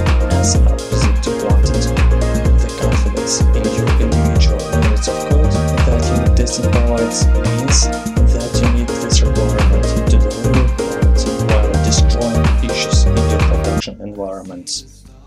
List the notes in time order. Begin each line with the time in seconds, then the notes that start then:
Already playing: F3 A#3 D#4 F4 A#4 C5 F5 D#6
0.06 kick, clap, closed hi-hat, tambourine, shaker
0.20 F3 A#3 D#4 F4 C5, closed hi-hat, tambourine, shaker
0.30 F2 A#2 A#3 D#4 F4 F5, open hi-hat, tambourine
0.44 closed hi-hat, tambourine, high conga, shaker
0.55 A#1 A#2 A#3 C#4 G#4 C5 G#5, kick, closed hi-hat, tambourine, shaker
0.68 closed hi-hat, tambourine, shaker
0.79 open hi-hat, tambourine
0.92 A#1 A#2 A#3 C#4 G#4 C5, closed hi-hat, tambourine, shaker
1.02 kick, clap, closed hi-hat, tambourine, high conga, shaker
1.16 closed hi-hat, tambourine, shaker
1.26 A#2 A#3 C#4 G#4 A#4, open hi-hat, tambourine
1.40 closed hi-hat, tambourine, shaker
1.50 kick, closed hi-hat, tambourine, shaker
1.63 C#2 A#2 A#3 C#4 G#4 C5, closed hi-hat, tambourine, shaker
1.73 A#1 A#2 A#3 C#4 G#4 C5, open hi-hat, tambourine, high conga
1.87 closed hi-hat, tambourine, shaker
1.98 kick, clap, closed hi-hat, tambourine, shaker
2.10 A#2 A#3 C#4 G#4 C5, closed hi-hat, tambourine, shaker
2.21 A#2 A#3 C#4 G#4 D#5, open hi-hat, tambourine
2.35 closed hi-hat, tambourine, high conga, shaker
2.45 A#1 A#2 A#3 C#4 G#4 C5, kick, closed hi-hat, tambourine, shaker
2.58 closed hi-hat, tambourine, shaker
2.69 open hi-hat, tambourine
2.82 A#1 A#2 A#3 C#4 G#4 C5, closed hi-hat, tambourine, shaker
2.93 kick, clap, closed hi-hat, tambourine, high conga, shaker
3.06 closed hi-hat, tambourine, shaker
3.17 A#2 A#3 C#4 G#4 A#4, open hi-hat, tambourine
3.30 closed hi-hat, tambourine, shaker
3.40 kick, closed hi-hat, tambourine, shaker
3.53 A#2 A#3 C#4 G#4 C5, closed hi-hat, tambourine, shaker
3.64 A#2 A#3 C#4 G#4 C5, open hi-hat, tambourine, high conga
3.77 A#2, closed hi-hat, tambourine, shaker
3.88 kick, clap, closed hi-hat, tambourine, shaker
4.01 D#3 A#3 C#4 G#4 C5, closed hi-hat, tambourine, shaker
4.12 D#2 D#3 A#3 D#4 G4 D#5 F5 G5 D#6, open hi-hat, tambourine
4.25 closed hi-hat, tambourine, high conga, shaker
4.35 D#2 D#3 A#3 D#4 G4 C#5, kick, closed hi-hat, tambourine, shaker
4.49 closed hi-hat, tambourine, shaker
4.59 open hi-hat, tambourine
4.72 D#2 D#3 A#3 D#4 G4 C#5, closed hi-hat, tambourine, shaker
4.83 kick, clap, closed hi-hat, tambourine, high conga, shaker
4.97 closed hi-hat, tambourine, shaker
5.07 D#3 A#3 D#4 G4 C5, open hi-hat, tambourine
5.20 closed hi-hat, tambourine, shaker
5.31 kick, closed hi-hat, tambourine, shaker
5.44 G2 D#3 A#3 D#4 G4 C#5, closed hi-hat, tambourine, shaker
5.54 D#2 D#3 A#3 D#4 G4 C#5, open hi-hat, tambourine, high conga
5.68 closed hi-hat, tambourine, shaker
5.78 D#2, kick, clap, closed hi-hat, tambourine, shaker
5.92 D#3 A#3 D#4 G4 C#5, closed hi-hat, tambourine, shaker
6.02 F3 A#3 D#4 G4 F5, open hi-hat, tambourine
6.15 closed hi-hat, tambourine, high conga, shaker
6.26 F2 F3 A#3 D#4 A#4 C5 F5, kick, closed hi-hat, tambourine, shaker
6.39 closed hi-hat, tambourine, shaker
6.50 open hi-hat, tambourine
6.63 F2 F3 A#3 D#4 F4 C5, closed hi-hat, tambourine, shaker
6.73 kick, clap, closed hi-hat, tambourine, high conga, shaker
6.87 closed hi-hat, tambourine, shaker
6.97 F3 A#3 D#4 F4 A#4, open hi-hat, tambourine
7.11 open hi-hat, tambourine, shaker
7.21 kick, closed hi-hat, tambourine, shaker
7.34 F3 A#3 D#4 F4 C5, closed hi-hat, tambourine, shaker
7.45 A#2 F3 A#3 D#4 F4 D#5, clap, open hi-hat, tambourine, high conga
7.58 closed hi-hat, tambourine, shaker
7.69 kick, clap, closed hi-hat, tambourine, shaker
7.82 F3 A#3 D#4 F4 F5, closed hi-hat, tambourine, shaker
7.92 open hi-hat, tambourine
8.06 closed hi-hat, tambourine, high conga, shaker
8.16 A#1 A#2 A#3 C#4 G#4 C5 G#5, kick, closed hi-hat, tambourine, shaker
8.29 closed hi-hat, tambourine, shaker
8.40 open hi-hat, tambourine
8.53 A#1 A#2 A#3 C#4 G#4 C5, closed hi-hat, tambourine, shaker
8.64 kick, clap, closed hi-hat, tambourine, high conga, shaker
8.77 closed hi-hat, tambourine, shaker
8.88 A#2 A#3 C#4 G#4 A#4, open hi-hat, tambourine
9.01 closed hi-hat, tambourine, shaker
9.12 kick, closed hi-hat, tambourine, shaker
9.25 C#2 A#2 A#3 C#4 G#4 C5, closed hi-hat, tambourine, shaker
9.35 A#1 A#2 A#3 C#4 G#4 C5, open hi-hat, tambourine, high conga
9.49 closed hi-hat, tambourine, shaker
9.59 A#1, kick, clap, closed hi-hat, tambourine, shaker
9.73 A#2 A#3 C#4 G#4 C5, closed hi-hat, tambourine, shaker
9.83 A#2 A#3 C#4 G#4 D#5, open hi-hat, tambourine
9.97 closed hi-hat, tambourine, high conga, shaker
10.07 A#1 A#2 A#3 C#4 G#4 C5 G5, kick, closed hi-hat, tambourine, shaker
10.20 closed hi-hat, tambourine, shaker
10.30 open hi-hat, tambourine
10.44 A#1 A#2 A#3 C#4 G#4 C5, closed hi-hat, tambourine, shaker
10.54 kick, clap, closed hi-hat, tambourine, high conga, shaker
10.67 closed hi-hat, tambourine, shaker
10.78 A#2 A#3 C#4 G#4 A#4, open hi-hat, tambourine
10.91 closed hi-hat, tambourine, shaker
11.02 kick, closed hi-hat, tambourine, shaker
11.15 A#2 A#3 C#4 G#4 C5, closed hi-hat, tambourine, shaker
11.26 A#2 A#3 C#4 G#4 C5, open hi-hat, tambourine, high conga
11.39 A#2, closed hi-hat, tambourine, shaker
11.50 kick, clap, closed hi-hat, tambourine, shaker
11.63 D#3 A#3 C#4 G#4 C5, closed hi-hat, tambourine, shaker
11.74 D#2 D#3 A#3 D#4 G4 D#5 F5 D#6, open hi-hat, tambourine
11.87 closed hi-hat, tambourine, high conga, shaker
11.98 D#3 A#3 D#4 G4 C#5, kick, closed hi-hat, tambourine, shaker
12.11 closed hi-hat, tambourine, shaker
12.21 open hi-hat, tambourine
12.34 D#2 D#3 A#3 D#4 G4 C#5, closed hi-hat, tambourine, shaker
12.45 kick, clap, closed hi-hat, tambourine, high conga, shaker
12.58 closed hi-hat, tambourine, shaker
12.69 D#3 A#3 D#4 G4 C5, open hi-hat, tambourine
12.82 closed hi-hat, tambourine, shaker
12.93 kick, closed hi-hat, tambourine, shaker
13.06 G2 D#3 A#3 D#4 G4 C#5, closed hi-hat, tambourine, shaker
13.17 D#2 D#3 A#3 D#4 G4 C#5, open hi-hat, tambourine, high conga
13.29 closed hi-hat, tambourine, shaker
13.40 D#2, kick, clap, closed hi-hat, tambourine, shaker
13.54 D#3 A#3 D#4 G4 C#5, closed hi-hat, tambourine, shaker
13.64 F3 A#3 D#4 G4 F5, open hi-hat, tambourine
13.77 high conga